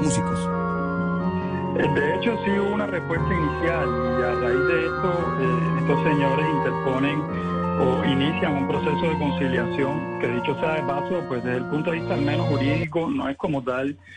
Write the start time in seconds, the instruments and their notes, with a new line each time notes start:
Already playing: grand piano A#1 F2 C#4 A#4, clarinet A#4, oboe C#5, flute section A#5
0.07 grand piano C#5
0.19 flute section D#6
0.30 grand piano A#4
0.50 grand piano F4, clarinet G#4, oboe F5, flute section C#6
0.75 grand piano C#4
0.84 flute section C6
0.98 grand piano F2
1.18 grand piano F#2, clarinet F#4, oboe D#5, flute section A#5
1.41 grand piano C#3
1.52 clarinet F4
1.64 grand piano C#4
1.84 clarinet F#4, grand piano A#4, oboe C#5
2.08 grand piano C#5
2.18 oboe C5
2.30 grand piano A#4
2.51 clarinet F#4, grand piano F#4, oboe A#4
2.74 grand piano C#4
2.96 grand piano C#3
3.16 grand piano D#2, clarinet F#4, oboe C5, flute section C6
3.38 grand piano D#3
3.50 flute section C#6
3.61 grand piano C4
3.83 grand piano C5, flute section D#6
4.06 grand piano F#4
4.30 grand piano C5
4.50 grand piano F#4, flute section F6
4.75 grand piano C4
4.85 flute section D#6
4.97 grand piano D#3
5.19 grand piano E2, clarinet G4, oboe C#5, flute section C#6
5.45 grand piano E3
5.54 flute section C6
5.69 grand piano C#4
5.82 flute section C6
5.89 grand piano A#4, flute section A#5
6.14 grand piano C#5
6.36 grand piano A#4
6.59 grand piano G4
6.84 grand piano C#4
7.07 grand piano E3
7.27 grand piano F2, clarinet A4, oboe D#5, flute section C6
7.54 grand piano C4
7.63 flute section A5
7.78 grand piano D#4 A4
7.96 grand piano F#2, clarinet A#4, oboe C#5, flute section F#5
8.24 grand piano A#3
8.49 grand piano C#4 A#4
8.72 grand piano F2, clarinet F4, oboe C5, flute section A#5
9.00 grand piano F3
9.12 flute section A5
9.26 grand piano F4 C5
9.51 grand piano A#2, clarinet F4, oboe C#5, flute section A5
9.78 grand piano A#3
10.06 grand piano F3
10.31 clarinet F4, grand piano C#5, oboe F5, flute section A#5
10.59 grand piano F4
10.73 oboe C#5
10.85 grand piano C#5
11.14 grand piano F4, oboe D#5
11.43 grand piano F3
11.55 oboe F5
11.69 grand piano A#3
11.93 double bass section A#1, cello section A#2, grand piano A#2, violin section A#4 C#5 F5, viola section A#4
12.13 grand piano F4
12.31 viola section C#5, grand piano C#5
12.50 grand piano F4
12.68 grand piano F3, viola section C5